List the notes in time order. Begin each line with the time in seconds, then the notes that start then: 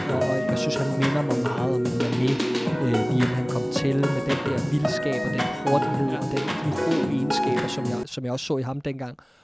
Already playing: G#1 C#3 A3 C#4 E4 F#4 B4 F#5
0.09 cross-stick, mid tom, shaker
0.21 A1 D#5, open hi-hat, shaker
0.36 shaker
0.47 B1 B2 G#3 B3 D#4 F#4 A#4, kick, shaker
0.51 A#4
0.64 shaker
0.76 cross-stick, open hi-hat, shaker
0.91 B1, shaker
1.03 kick, clap, shaker
1.18 shaker
1.31 B2, open hi-hat, shaker
1.45 cross-stick, shaker
1.58 kick, shaker
1.73 shaker
1.85 B1, kick, open hi-hat, shaker
2.00 cross-stick, snare, shaker
2.12 kick, snare, shaker
2.27 snare, shaker
2.39 snare, open hi-hat, shaker
2.55 snare, shaker
2.65 C#2 D#3 G#3 B3 C#4 D#4 F#4, kick, shaker
2.69 B4
2.82 shaker
2.94 F#5, cross-stick, open hi-hat, shaker
3.09 C#2, shaker
3.21 kick, clap, shaker
3.37 shaker
3.49 B1, open hi-hat, shaker
3.64 shaker
3.76 C#5, kick, shaker
3.91 shaker
4.03 C#2 C#5, cross-stick, open hi-hat, shaker
4.19 shaker
4.31 B1, kick, clap, shaker
4.46 cross-stick, mid tom, shaker
4.58 C#2, open hi-hat, shaker
4.73 shaker
4.83 B1 C#3 G#3 C#4 D#4 F#4 D#5, kick, shaker
4.87 B4
5.00 shaker
5.12 D#5, open hi-hat, shaker
5.27 B1, shaker
5.39 F#5, kick, clap, shaker
5.55 shaker
5.67 B2 G#5, open hi-hat, shaker
5.82 cross-stick, shaker
5.94 kick, shaker
6.09 shaker
6.22 B1, open hi-hat, shaker
6.37 cross-stick, snare, shaker
6.49 kick, clap, shaker
6.64 mid tom, shaker
6.74 A3 C#4 E4 F#4, open hi-hat, shaker
6.78 B4
6.91 snare, shaker
7.03 A1, kick, shaker
7.18 shaker
7.30 G#5, cross-stick, open hi-hat, shaker
7.45 A1, shaker
7.57 kick, clap, shaker
7.73 shaker
7.85 G#1, open hi-hat, shaker
8.00 shaker